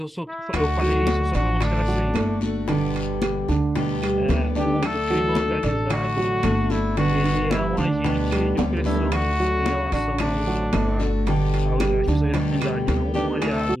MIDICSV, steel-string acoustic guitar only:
0, 0, Header, 1, 3, 480
1, 0, Start_track
1, 0, Key_signature, 2, "major"
1, 0, Tempo, 536673
1, 485, Time_signature, 4, 2, 24, 8
1, 12309, End_track
2, 0, Start_track
2, 0, Title_t, "Steel-string acoustic guitar"
2, 0, Program_c, 0, 25
2, 480, Note_on_c, 0, 50, 61
2, 484, Note_on_c, 0, 57, 66
2, 486, Note_on_c, 0, 62, 64
2, 493, Note_on_c, 0, 66, 67
2, 1192, Note_off_c, 0, 57, 0
2, 1193, Note_off_c, 0, 50, 0
2, 1199, Note_off_c, 0, 66, 0
2, 1202, Note_off_c, 0, 62, 0
2, 1441, Note_on_c, 0, 50, 59
2, 1442, Note_on_c, 0, 57, 69
2, 1449, Note_on_c, 0, 62, 69
2, 1449, Note_on_c, 0, 66, 67
2, 1911, Note_off_c, 0, 50, 0
2, 1913, Note_off_c, 0, 57, 0
2, 1917, Note_off_c, 0, 62, 0
2, 1917, Note_off_c, 0, 66, 0
2, 1921, Note_on_c, 0, 50, 42
2, 1927, Note_on_c, 0, 57, 49
2, 1927, Note_on_c, 0, 62, 47
2, 1935, Note_on_c, 0, 66, 49
2, 2153, Note_off_c, 0, 50, 0
2, 2155, Note_off_c, 0, 66, 0
2, 2156, Note_off_c, 0, 57, 0
2, 2156, Note_off_c, 0, 62, 0
2, 2166, Note_on_c, 0, 66, 59
2, 2168, Note_on_c, 0, 62, 56
2, 2175, Note_on_c, 0, 57, 52
2, 2395, Note_off_c, 0, 66, 0
2, 2396, Note_off_c, 0, 62, 0
2, 2399, Note_on_c, 0, 47, 65
2, 2400, Note_off_c, 0, 57, 0
2, 2403, Note_on_c, 0, 50, 67
2, 2408, Note_on_c, 0, 55, 72
2, 2410, Note_on_c, 0, 59, 62
2, 2415, Note_on_c, 0, 67, 69
2, 3104, Note_off_c, 0, 47, 0
2, 3106, Note_off_c, 0, 50, 0
2, 3112, Note_off_c, 0, 55, 0
2, 3113, Note_off_c, 0, 59, 0
2, 3115, Note_off_c, 0, 67, 0
2, 3359, Note_on_c, 0, 47, 62
2, 3361, Note_on_c, 0, 50, 63
2, 3365, Note_on_c, 0, 55, 66
2, 3367, Note_on_c, 0, 59, 65
2, 3368, Note_on_c, 0, 67, 72
2, 3825, Note_off_c, 0, 50, 0
2, 3830, Note_off_c, 0, 55, 0
2, 3831, Note_off_c, 0, 47, 0
2, 3835, Note_off_c, 0, 59, 0
2, 3835, Note_off_c, 0, 67, 0
2, 3836, Note_on_c, 0, 50, 47
2, 3841, Note_on_c, 0, 55, 53
2, 3847, Note_on_c, 0, 59, 47
2, 3848, Note_on_c, 0, 67, 53
2, 4064, Note_off_c, 0, 67, 0
2, 4069, Note_off_c, 0, 50, 0
2, 4070, Note_off_c, 0, 59, 0
2, 4072, Note_off_c, 0, 55, 0
2, 4074, Note_on_c, 0, 67, 64
2, 4081, Note_on_c, 0, 59, 58
2, 4082, Note_on_c, 0, 55, 49
2, 4089, Note_on_c, 0, 50, 52
2, 4307, Note_off_c, 0, 50, 0
2, 4308, Note_off_c, 0, 67, 0
2, 4312, Note_off_c, 0, 55, 0
2, 4312, Note_off_c, 0, 59, 0
2, 4318, Note_on_c, 0, 50, 63
2, 4322, Note_on_c, 0, 57, 61
2, 4327, Note_on_c, 0, 62, 64
2, 4332, Note_on_c, 0, 66, 66
2, 5022, Note_off_c, 0, 50, 0
2, 5024, Note_off_c, 0, 57, 0
2, 5025, Note_off_c, 0, 66, 0
2, 5036, Note_off_c, 0, 62, 0
2, 5272, Note_on_c, 0, 50, 64
2, 5274, Note_on_c, 0, 57, 67
2, 5279, Note_on_c, 0, 62, 72
2, 5281, Note_on_c, 0, 66, 73
2, 5744, Note_off_c, 0, 50, 0
2, 5748, Note_off_c, 0, 57, 0
2, 5750, Note_off_c, 0, 62, 0
2, 5751, Note_off_c, 0, 66, 0
2, 5755, Note_on_c, 0, 50, 45
2, 5759, Note_on_c, 0, 57, 50
2, 5765, Note_on_c, 0, 62, 50
2, 5771, Note_on_c, 0, 66, 53
2, 5981, Note_off_c, 0, 66, 0
2, 5988, Note_off_c, 0, 50, 0
2, 5990, Note_off_c, 0, 57, 0
2, 5990, Note_off_c, 0, 62, 0
2, 5992, Note_on_c, 0, 66, 65
2, 6001, Note_on_c, 0, 62, 56
2, 6002, Note_on_c, 0, 57, 52
2, 6227, Note_off_c, 0, 66, 0
2, 6231, Note_off_c, 0, 62, 0
2, 6231, Note_on_c, 0, 47, 58
2, 6232, Note_off_c, 0, 57, 0
2, 6235, Note_on_c, 0, 50, 60
2, 6236, Note_on_c, 0, 55, 68
2, 6242, Note_on_c, 0, 59, 66
2, 6937, Note_off_c, 0, 47, 0
2, 6939, Note_off_c, 0, 55, 0
2, 6941, Note_off_c, 0, 50, 0
2, 6945, Note_off_c, 0, 59, 0
2, 7190, Note_on_c, 0, 47, 69
2, 7193, Note_on_c, 0, 50, 65
2, 7199, Note_on_c, 0, 55, 66
2, 7201, Note_on_c, 0, 59, 64
2, 7202, Note_on_c, 0, 67, 73
2, 7660, Note_off_c, 0, 50, 0
2, 7662, Note_off_c, 0, 55, 0
2, 7666, Note_off_c, 0, 47, 0
2, 7666, Note_off_c, 0, 59, 0
2, 7671, Note_on_c, 0, 50, 46
2, 7672, Note_off_c, 0, 67, 0
2, 7673, Note_on_c, 0, 55, 52
2, 7677, Note_on_c, 0, 59, 45
2, 7683, Note_on_c, 0, 67, 49
2, 7902, Note_off_c, 0, 67, 0
2, 7904, Note_off_c, 0, 59, 0
2, 7906, Note_off_c, 0, 50, 0
2, 7908, Note_off_c, 0, 55, 0
2, 7913, Note_on_c, 0, 67, 61
2, 7915, Note_on_c, 0, 59, 58
2, 7923, Note_on_c, 0, 55, 51
2, 7925, Note_on_c, 0, 50, 50
2, 8140, Note_off_c, 0, 50, 0
2, 8147, Note_off_c, 0, 67, 0
2, 8148, Note_off_c, 0, 59, 0
2, 8151, Note_on_c, 0, 50, 61
2, 8153, Note_off_c, 0, 55, 0
2, 8157, Note_on_c, 0, 57, 66
2, 8159, Note_on_c, 0, 62, 66
2, 8165, Note_on_c, 0, 66, 73
2, 8861, Note_off_c, 0, 50, 0
2, 8865, Note_off_c, 0, 57, 0
2, 8868, Note_off_c, 0, 66, 0
2, 8870, Note_off_c, 0, 62, 0
2, 9112, Note_on_c, 0, 50, 66
2, 9115, Note_on_c, 0, 57, 67
2, 9124, Note_on_c, 0, 62, 73
2, 9125, Note_on_c, 0, 66, 71
2, 9580, Note_off_c, 0, 50, 0
2, 9585, Note_off_c, 0, 57, 0
2, 9589, Note_off_c, 0, 62, 0
2, 9591, Note_on_c, 0, 50, 45
2, 9595, Note_off_c, 0, 66, 0
2, 9596, Note_on_c, 0, 57, 45
2, 9600, Note_on_c, 0, 62, 51
2, 9605, Note_on_c, 0, 66, 55
2, 9821, Note_off_c, 0, 66, 0
2, 9828, Note_off_c, 0, 50, 0
2, 9829, Note_off_c, 0, 62, 0
2, 9830, Note_off_c, 0, 57, 0
2, 9832, Note_on_c, 0, 66, 66
2, 9839, Note_on_c, 0, 62, 59
2, 9843, Note_on_c, 0, 57, 53
2, 10068, Note_off_c, 0, 66, 0
2, 10072, Note_off_c, 0, 62, 0
2, 10073, Note_on_c, 0, 47, 64
2, 10074, Note_off_c, 0, 57, 0
2, 10078, Note_on_c, 0, 50, 68
2, 10083, Note_on_c, 0, 55, 65
2, 10083, Note_on_c, 0, 59, 73
2, 10087, Note_on_c, 0, 67, 66
2, 10790, Note_off_c, 0, 47, 0
2, 10791, Note_off_c, 0, 55, 0
2, 10792, Note_off_c, 0, 50, 0
2, 10795, Note_off_c, 0, 59, 0
2, 10797, Note_off_c, 0, 67, 0
2, 11032, Note_on_c, 0, 47, 70
2, 11039, Note_on_c, 0, 50, 69
2, 11041, Note_on_c, 0, 55, 64
2, 11044, Note_on_c, 0, 59, 65
2, 11046, Note_on_c, 0, 67, 72
2, 11501, Note_off_c, 0, 50, 0
2, 11506, Note_off_c, 0, 55, 0
2, 11510, Note_off_c, 0, 47, 0
2, 11510, Note_off_c, 0, 59, 0
2, 11511, Note_on_c, 0, 50, 49
2, 11514, Note_off_c, 0, 67, 0
2, 11517, Note_on_c, 0, 55, 47
2, 11521, Note_on_c, 0, 59, 46
2, 11525, Note_on_c, 0, 67, 57
2, 11738, Note_off_c, 0, 67, 0
2, 11744, Note_off_c, 0, 59, 0
2, 11749, Note_off_c, 0, 55, 0
2, 11749, Note_on_c, 0, 67, 65
2, 11750, Note_off_c, 0, 50, 0
2, 11755, Note_on_c, 0, 59, 64
2, 11760, Note_on_c, 0, 55, 54
2, 11763, Note_on_c, 0, 50, 51
2, 11987, Note_off_c, 0, 50, 0
2, 11989, Note_off_c, 0, 67, 0
2, 11992, Note_off_c, 0, 59, 0
2, 11994, Note_off_c, 0, 55, 0
2, 11998, Note_on_c, 0, 50, 62
2, 12003, Note_on_c, 0, 57, 68
2, 12007, Note_on_c, 0, 62, 70
2, 12011, Note_on_c, 0, 66, 72
2, 12309, Note_off_c, 0, 50, 0
2, 12309, Note_off_c, 0, 57, 0
2, 12309, Note_off_c, 0, 62, 0
2, 12309, Note_off_c, 0, 66, 0
2, 12309, End_track
3, 0, Start_track
3, 0, Title_t, "Muted steel-string acoustic guitar strokes"
3, 1203, Note_on_c, 9, 29, 53
3, 1292, Note_off_c, 9, 29, 0
3, 3115, Note_on_c, 9, 29, 55
3, 3205, Note_off_c, 9, 29, 0
3, 5033, Note_on_c, 9, 29, 53
3, 5122, Note_off_c, 9, 29, 0
3, 6948, Note_on_c, 9, 29, 50
3, 7037, Note_off_c, 9, 29, 0
3, 8872, Note_on_c, 9, 29, 55
3, 8961, Note_off_c, 9, 29, 0
3, 10801, Note_on_c, 9, 29, 53
3, 10890, Note_off_c, 9, 29, 0
3, 12309, End_track
0, 0, End_of_file